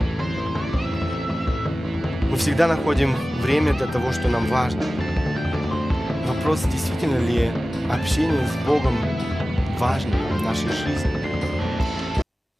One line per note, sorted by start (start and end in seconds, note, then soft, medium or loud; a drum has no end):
0.00 0.16 A1 medium
0.00 0.38 E3 medium
0.00 0.17 C4 medium
0.00 0.18 E4 medium
0.00 0.18 A4 medium
0.00 kick loud
0.00 floor tom medium
0.18 0.34 A1 medium
0.18 0.36 C4 medium
0.18 0.36 E4 medium
0.18 0.56 C5 medium
0.18 mid tom medium
0.37 0.53 A1 medium
0.37 0.56 E3 medium
0.37 0.54 C4 medium
0.37 0.54 E4 medium
0.46 floor tom medium
0.55 0.71 A1 medium
0.55 1.12 E3 medium
0.55 0.73 C4 medium
0.55 0.73 E4 medium
0.55 0.75 D5 medium
0.55 floor tom medium
0.55 mid tom medium
0.65 floor tom medium
0.73 0.89 A1 medium
0.73 0.91 C4 medium
0.73 0.91 E4 medium
0.73 0.93 E5 loud
0.73 kick loud
0.73 floor tom medium
0.92 1.09 A1 medium
0.92 1.85 A3 medium
0.92 1.10 C4 medium
0.92 1.10 E4 medium
0.92 1.65 E5 medium
0.92 floor tom medium
1.01 floor tom medium
1.11 1.27 A1 medium
1.11 1.30 E3 medium
1.11 1.27 C4 medium
1.11 1.27 E4 medium
1.28 1.44 A1 medium
1.28 1.46 E3 medium
1.28 1.46 C4 medium
1.28 1.46 E4 medium
1.28 floor tom medium
1.47 1.63 A1 medium
1.47 1.83 E3 medium
1.47 1.65 C4 medium
1.47 1.65 E4 medium
1.47 kick loud
1.47 floor tom medium
1.65 1.82 A1 medium
1.65 1.84 C4 medium
1.65 1.84 E4 medium
1.65 mid tom medium
1.83 2.00 A1 medium
1.83 2.02 E3 medium
1.83 2.02 C4 medium
1.83 2.02 E4 medium
1.94 floor tom medium
2.01 2.18 A1 medium
2.01 2.59 E3 medium
2.01 2.20 C4 medium
2.01 floor tom medium
2.01 mid tom medium
2.05 2.21 E4 medium
2.13 floor tom medium
2.21 2.38 A1 medium
2.21 2.38 C4 medium
2.21 2.39 E4 medium
2.21 kick loud
2.21 floor tom medium
2.39 2.55 A1 medium
2.39 2.96 A3 medium
2.39 2.57 C4 medium
2.39 2.57 E4 medium
2.39 floor tom medium
2.49 floor tom medium
2.58 2.74 A1 medium
2.58 2.78 E3 medium
2.58 2.75 C4 medium
2.58 2.75 E4 medium
2.77 2.93 D2 medium
2.77 2.97 E3 medium
2.77 2.94 C4 medium
2.77 2.94 E4 medium
2.77 floor tom medium
2.94 3.11 E1 medium
2.94 3.12 G3 medium
2.94 3.13 B3 loud
2.94 3.13 E4 medium
2.94 kick loud
2.94 floor tom medium
3.14 3.29 E1 medium
3.14 3.31 G3 medium
3.14 3.31 B3 medium
3.14 3.51 D5 medium
3.14 mid tom medium
3.31 3.47 E1 medium
3.31 3.49 G3 medium
3.31 3.50 B3 medium
3.41 floor tom medium
3.49 3.65 E1 medium
3.49 3.68 G3 medium
3.49 3.68 B3 medium
3.49 3.70 D5 medium
3.49 floor tom medium
3.49 mid tom medium
3.60 floor tom medium
3.69 3.85 E1 medium
3.69 3.87 G3 medium
3.69 3.87 B3 medium
3.69 4.25 G4 medium
3.69 3.88 E5 medium
3.69 kick loud
3.69 floor tom medium
3.87 4.03 E1 medium
3.87 4.05 G3 medium
3.87 4.05 B3 medium
3.87 4.25 D4 medium
3.87 4.60 G5 medium
3.87 floor tom medium
3.96 floor tom medium
4.06 4.21 E2 medium
4.06 4.23 G3 medium
4.06 4.23 B3 medium
4.24 4.40 D2 medium
4.24 4.42 F3 medium
4.24 4.42 A3 medium
4.24 4.42 D4 loud
4.24 kick medium
4.24 floor tom medium
4.42 4.58 D2 medium
4.42 4.60 F3 medium
4.42 4.60 A3 medium
4.42 floor tom medium
4.61 4.77 D2 medium
4.61 4.78 F3 medium
4.61 4.78 A3 medium
4.78 4.94 D2 medium
4.78 4.97 F3 medium
4.78 4.97 A3 medium
4.78 snare medium
4.97 5.13 D2 medium
4.97 5.15 F3 medium
4.97 5.15 A3 medium
4.97 5.72 C4 medium
4.97 5.35 A5 medium
4.97 floor tom medium
5.08 floor tom medium
5.16 5.32 D2 medium
5.16 5.33 F3 medium
5.16 5.33 A3 medium
5.16 6.62 A4 medium
5.16 kick loud
5.16 floor tom medium
5.26 mid tom medium
5.35 5.50 D2 medium
5.35 5.52 F3 medium
5.35 5.52 A3 medium
5.35 5.90 D4 medium
5.35 5.54 G5 medium
5.35 floor tom medium
5.44 floor tom medium
5.52 5.68 D2 medium
5.52 5.70 F3 medium
5.52 5.70 A3 medium
5.52 5.71 D5 medium
5.52 floor tom medium
5.52 mid tom medium
5.64 floor tom medium
5.71 5.87 D2 medium
5.71 5.88 F3 medium
5.71 5.89 A3 medium
5.71 6.44 C4 medium
5.71 5.89 C5 medium
5.71 floor tom medium
5.90 6.06 A1 medium
5.90 6.09 E3 medium
5.90 6.09 C4 medium
5.90 6.09 E4 medium
5.90 6.08 A4 medium
5.90 kick loud
5.90 floor tom medium
6.08 6.24 A1 medium
6.08 6.26 E3 medium
6.08 6.26 C4 medium
6.08 6.44 E4 medium
6.08 mid tom medium
6.25 6.41 A1 medium
6.25 6.45 E3 medium
6.25 tambourine medium
6.30 6.45 C4 medium
6.37 floor tom medium
6.46 6.61 A1 medium
6.46 6.63 E3 medium
6.46 6.63 C4 medium
6.46 floor tom medium
6.46 mid tom medium
6.55 floor tom medium
6.63 6.79 A1 medium
6.63 6.80 E3 medium
6.63 6.81 C4 medium
6.63 7.55 A4 medium
6.63 kick loud
6.63 floor tom medium
6.81 6.98 A1 medium
6.81 6.99 E3 medium
6.81 7.00 C4 medium
6.81 8.30 E4 medium
6.81 floor tom medium
6.91 floor tom medium
6.99 7.16 A1 medium
6.99 7.18 E3 medium
6.99 7.18 C4 medium
6.99 tambourine medium
7.19 7.34 A1 medium
7.19 7.36 E3 medium
7.19 7.37 C4 medium
7.19 floor tom medium
7.37 7.53 A1 medium
7.37 7.54 E3 medium
7.37 7.54 C4 medium
7.37 kick loud
7.37 floor tom medium
7.55 7.71 A1 medium
7.55 7.73 E3 medium
7.55 7.73 C4 medium
7.55 mid tom medium
7.73 7.89 A1 medium
7.73 7.91 E3 medium
7.73 7.91 C4 medium
7.73 tambourine medium
7.84 floor tom medium
7.92 8.08 A1 medium
7.92 8.10 E3 medium
7.92 8.10 C4 medium
7.92 8.29 A5 loud
7.92 floor tom medium
7.92 mid tom medium
8.02 floor tom medium
8.11 8.27 A1 medium
8.11 8.28 E3 medium
8.11 8.28 C4 medium
8.11 8.85 A4 medium
8.11 kick loud
8.11 floor tom medium
8.29 8.44 A1 medium
8.29 8.46 E3 medium
8.29 8.46 C4 medium
8.29 8.85 E4 medium
8.29 8.48 G5 medium
8.29 floor tom medium
8.38 floor tom medium
8.46 8.62 A1 medium
8.46 8.64 E3 medium
8.46 8.65 C4 medium
8.46 tambourine medium
8.50 8.67 D5 medium
8.65 8.81 A1 medium
8.65 8.83 E3 medium
8.65 8.83 C4 medium
8.65 8.85 C5 medium
8.65 floor tom medium
8.84 9.00 E1 medium
8.84 9.02 G3 medium
8.84 9.03 B3 loud
8.84 9.03 E4 loud
8.84 9.02 A4 medium
8.84 kick loud
8.84 floor tom medium
9.01 9.17 E1 medium
9.01 9.20 G3 medium
9.01 9.20 B3 medium
9.01 9.39 E4 medium
9.01 mid tom medium
9.20 9.36 E1 medium
9.20 9.38 G3 medium
9.20 9.39 B3 medium
9.20 tambourine loud
9.31 floor tom medium
9.37 9.54 E1 medium
9.37 9.56 G3 medium
9.37 9.57 B3 medium
9.37 floor tom medium
9.37 mid tom medium
9.49 floor tom medium
9.57 9.72 E1 medium
9.57 9.75 G3 medium
9.57 9.76 B3 medium
9.57 10.13 G4 medium
9.57 kick loud
9.57 floor tom medium
9.73 9.90 E1 medium
9.73 9.93 G3 medium
9.73 10.13 D4 medium
9.73 floor tom medium
9.77 9.94 B3 medium
9.86 floor tom medium
9.90 10.08 C#2 medium
9.90 tambourine medium
9.95 10.12 G3 medium
9.95 10.12 B3 medium
10.13 10.28 D2 medium
10.13 10.31 F3 medium
10.13 10.31 A3 loud
10.13 10.31 D4 loud
10.13 10.31 A4 medium
10.13 kick loud
10.13 floor tom medium
10.30 10.46 D2 medium
10.30 10.48 F3 medium
10.30 10.49 A3 medium
10.30 10.49 C5 medium
10.30 floor tom medium
10.49 10.65 D2 medium
10.49 10.66 F3 medium
10.49 10.67 A3 medium
10.49 10.68 D5 medium
10.67 10.83 D2 medium
10.67 10.85 F3 medium
10.67 10.86 A3 medium
10.67 10.86 G5 medium
10.67 snare medium
10.67 tambourine medium
10.85 11.02 D2 medium
10.85 11.04 F3 medium
10.85 11.04 A3 medium
10.85 11.58 C4 medium
10.85 11.22 A5 medium
10.85 floor tom medium
10.96 floor tom medium
11.04 11.20 D2 medium
11.04 11.22 F3 medium
11.04 11.22 A3 medium
11.04 11.78 A4 medium
11.04 kick loud
11.04 floor tom medium
11.14 mid tom medium
11.22 11.39 D2 medium
11.22 11.41 A3 medium
11.22 11.78 D4 medium
11.22 11.41 C6 medium
11.22 floor tom medium
11.26 11.41 F3 medium
11.33 floor tom medium
11.41 11.57 D2 medium
11.41 11.59 F3 medium
11.41 11.59 A3 medium
11.41 11.78 C6 loud
11.41 floor tom medium
11.41 mid tom medium
11.41 tambourine medium
11.53 floor tom medium
11.59 11.76 B1 medium
11.59 11.78 F3 medium
11.59 11.78 A3 medium
11.59 11.78 C4 medium
11.59 11.78 A4 medium
11.59 floor tom medium
11.78 11.95 A1 medium
11.78 11.96 E3 loud
11.78 11.99 C4 loud
11.78 11.99 E4 loud
11.78 12.22 A4 medium
11.78 11.99 A4 loud
11.78 kick loud
11.78 crash loud
11.96 12.13 A1 medium
11.96 12.15 E3 medium
11.96 12.17 C4 medium
11.96 12.18 E4 medium
11.96 12.18 A4 medium
11.96 ride medium
12.15 12.22 A1 loud
12.15 12.22 E3 medium
12.15 12.22 C4 medium
12.15 12.22 E4 medium
12.15 12.22 A4 medium
12.15 kick medium
12.15 ride medium
12.15 tambourine medium
12.19 snare loud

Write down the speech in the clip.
Мы всегда находим время для того, что нам важно. Вопрос, действительно ли общение с Богом важно нам в нашей жизни–